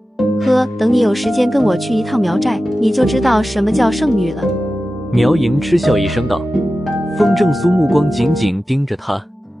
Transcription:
0.19 G#2 C5
0.89 G#3 C4 D#4
1.24 F5
1.60 D#3 D#5
2.31 G#3 C4 D#4
2.66 G#4
3.01 C2 G4
3.71 G3 A#3 D#4
4.07 A#4
4.42 G2 C5
5.14 G3 A#3 D#4
5.83 D#2 D#5
6.54 G3 A#3 F4
6.86 G5
7.20 A#2 F5
7.88 G3 A#3 F4
8.20 A#4

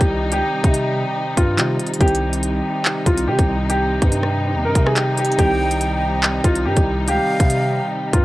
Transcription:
Already playing: C3 D#3 G3 C4 D#4 G4
0.01 C2, kick, closed hi-hat
0.32 C#2 G4, closed hi-hat
0.64 C3, kick, closed hi-hat
0.74 closed hi-hat
1.37 G2 F4, kick, closed hi-hat
1.58 C3 D#3 G3 C4 G4, clap, closed hi-hat
1.80 closed hi-hat
1.87 closed hi-hat
1.94 closed hi-hat
1.98 C2 D#3 G3 C4 D#4 G4, kick, closed hi-hat
2.08 closed hi-hat
2.15 closed hi-hat
2.33 closed hi-hat
2.43 closed hi-hat
2.85 clap
3.06 C2 F4, kick, closed hi-hat
3.18 closed hi-hat
3.27 C3 G4
3.39 C2, kick, closed hi-hat
3.70 G4, closed hi-hat
4.02 G2, kick, closed hi-hat
4.12 closed hi-hat
4.23 cross-stick
4.54 D#2
4.65 G2 A#4
4.75 C3, kick, closed hi-hat
4.86 G#4, cross-stick
4.96 G4, clap, closed hi-hat
5.17 G4, closed hi-hat
5.25 closed hi-hat
5.32 closed hi-hat
5.38 C2 D#3 G3 C4 G4 G5, kick, closed hi-hat
5.71 closed hi-hat
5.81 closed hi-hat
6.23 clap
6.44 C2 F4, kick, closed hi-hat
6.55 closed hi-hat
6.65 G2 G4
6.77 C2, kick, closed hi-hat
7.08 C#2 G4 F5, closed hi-hat
7.40 C3, kick, closed hi-hat
7.50 closed hi-hat
8.13 G2 F4, kick, closed hi-hat

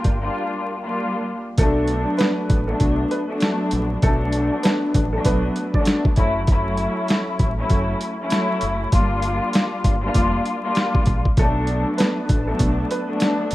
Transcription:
Already playing: G3 A#3 D4 F4 A#4 G5
0.04 G1, kick, closed hi-hat
0.22 G3 A#3 D4 F4
0.83 G3 A#3 D4 F4
1.58 B1 F#3 A3 B3 D4 A4, kick, closed hi-hat
1.88 closed hi-hat
2.18 B3 B4, snare, closed hi-hat
2.50 A1, kick, closed hi-hat
2.67 F#3 A3 B3 D4 A4
2.80 B1, kick, closed hi-hat
3.11 B3 B4, closed hi-hat
3.27 F#3 A3 B3 D4
3.40 snare, closed hi-hat
3.71 A#1, closed hi-hat
4.02 B1 F#3 A3 B3 D4 A4, kick, closed hi-hat
4.32 closed hi-hat
4.63 B3 B4, snare, closed hi-hat
4.94 A1, kick, closed hi-hat
5.13 F#3 A3 B3 D4 A4
5.25 B1 B3 B4, kick, closed hi-hat
5.56 closed hi-hat
5.74 F#3 A3 B3 D4 D5, kick
5.85 snare, closed hi-hat
6.05 kick
6.16 F#1 F#3 A3 C#4 E4, kick, closed hi-hat
6.47 F#3 A3 C#4 E4, kick, closed hi-hat
6.77 closed hi-hat
7.08 snare, closed hi-hat
7.39 A1, kick, closed hi-hat
7.57 F#3 A3 C#4 E4
7.70 F#1, kick, closed hi-hat
8.01 closed hi-hat
8.20 F#3 A3 C#4 E4
8.30 snare, closed hi-hat
8.61 F#1, closed hi-hat
8.92 G1 G3 A#3 D4 F4, kick, closed hi-hat
9.22 closed hi-hat
9.53 snare, closed hi-hat
9.84 G1, kick, closed hi-hat
10.01 G3 A#3 D4 F4
10.14 F1, kick, closed hi-hat
10.45 closed hi-hat
10.63 G3 A#3 D4 F4
10.75 snare, closed hi-hat
10.95 kick
11.06 A#1, kick, closed hi-hat
11.25 kick
11.37 B1 F#3 A3 B3 D4 A4 B4 A5, kick, closed hi-hat
11.67 closed hi-hat
11.98 B3 B4, snare, closed hi-hat
12.29 A1, kick, closed hi-hat
12.47 F#3 A3 B3 D4 A4
12.59 B1, kick, closed hi-hat
12.91 B3 B4, closed hi-hat
13.06 F#3 A3 B3 D4
13.20 snare, closed hi-hat
13.51 closed hi-hat

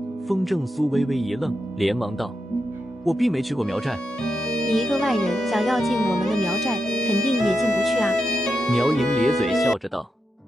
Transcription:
Already playing: G#2 D#3 G#3 B3 D#4 B4
0.93 B1 F#3
1.45 F#2
2.51 B1
3.07 B3
3.63 C#5
4.18 D#2 G3 D#4 G4 D#5 A#5
4.35 A#3
4.45 A#4
4.53 D#4
4.70 A#3 G4
4.89 G4
4.99 G#4 C#5
5.07 A#3
5.26 G#3 G4 B4
5.43 A#3
5.54 D#4
5.61 G4
5.79 D#2 G4 A#4
5.96 A#3
6.06 G#4
6.14 D#4
6.32 A#3 G4 D#5
6.49 G4
6.68 A#3
6.85 G#3 A#4 D#5
7.04 A#3
7.13 G4
7.22 G4
7.38 C#2 G#3 C#4 G#4 B4 E5
7.58 B3
7.65 E4
7.74 E4
7.92 B3
8.10 G#4
8.19 D#5
8.28 B3
8.45 A#3 F#4 C#5
8.63 B3
8.72 E4
8.79 G#4
8.96 C#2 G#4 B4
9.14 B3
9.30 E4
9.49 B3 A#4 E5
9.66 G#4

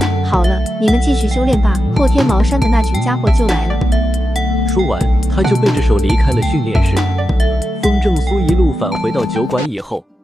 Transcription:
Already playing: F#2 D3 F#3 A3 A4
0.01 F#5, snare, clap, closed hi-hat
0.34 B1, kick
0.44 E5, closed hi-hat
0.66 closed hi-hat
0.88 B1 E3 G3 B3 F#5, closed hi-hat
1.21 closed hi-hat
1.31 G5
1.53 B1, kick, closed hi-hat
1.75 closed hi-hat
1.86 B2
1.96 B1 A5, kick
2.08 closed hi-hat
2.18 D3, snare, clap
2.29 B1, kick, closed hi-hat
2.40 cross-stick
2.51 closed hi-hat
2.62 B1 D3 A3 A4 A5, kick, closed hi-hat
2.84 closed hi-hat
2.94 B2 G5, closed hi-hat
3.27 A1 E5 A5, kick
3.38 closed hi-hat
3.49 F#5, snare, clap, closed hi-hat
3.70 D5
3.81 B1, kick
3.92 E5, closed hi-hat
4.14 closed hi-hat
4.36 F#5, closed hi-hat
4.69 closed hi-hat
4.79 G5
5.01 B1, kick, closed hi-hat
5.23 closed hi-hat
5.44 B2 F#5 A5
5.55 closed hi-hat
5.66 snare, clap
5.77 B1, kick, closed hi-hat
5.99 closed hi-hat
6.09 B1 F#3 A5, kick, closed hi-hat
6.31 B2, closed hi-hat
6.42 B1 G5, closed hi-hat
6.75 F#2 E5 A5, kick
6.86 closed hi-hat
6.97 F#5, snare, clap, closed hi-hat
7.18 D5
7.29 B1, kick
7.40 E5, closed hi-hat
7.62 closed hi-hat
7.83 B1 E3 G3 B3 F#5, closed hi-hat
8.16 closed hi-hat
8.27 G5
8.49 B1, kick, closed hi-hat
8.92 A5
9.36 G5
9.57 F#3 B3 D4 A4 A5, downlifter

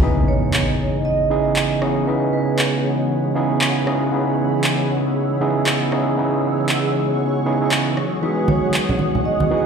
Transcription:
0.01 C#3 E3 B3 D#4 E4 G#4 B4 C#5 D#5, impact
0.27 C#5 F#5
0.31 C#5
0.54 clap
1.05 D#5
1.30 C#3 B3 D#4 E4 G#4
1.56 clap
1.79 C#3 B3 D#4 E4 G#4 C#5 B5, cross-stick
2.06 C#3 B3 D#4 E4 G#4 B4
2.33 B4
2.59 clap
3.35 C#3 B3 D#4 E4 G#4
3.61 clap
3.86 C#3 B3 D#4 E4 G#4, cross-stick
4.11 C#3 B3 D#4 E4 G#4 E6
4.64 clap
5.40 C#3 B3 D#4 E4 G#4
5.63 C#6, clap
5.91 C#3 B3 D#4 E4 G#4, cross-stick
6.17 C#3 B3 D#4 E4 G#4
6.69 clap
7.45 C#3 B3 D#4 E4 G#4
7.61 C#3 B3 D#4 E4 G#4
7.71 clap
7.97 E3 F#3 G#3 F#4 D#6, cross-stick
8.22 E3 B3 D#4 F#4 G#4 B4 F#5 F#6
8.48 C#5, high conga
8.74 clap
8.89 low conga
8.99 high conga
9.15 low conga
9.25 D#5
9.40 high conga
9.50 E3 B3 D#4 F#4 G#4
9.58 G#5

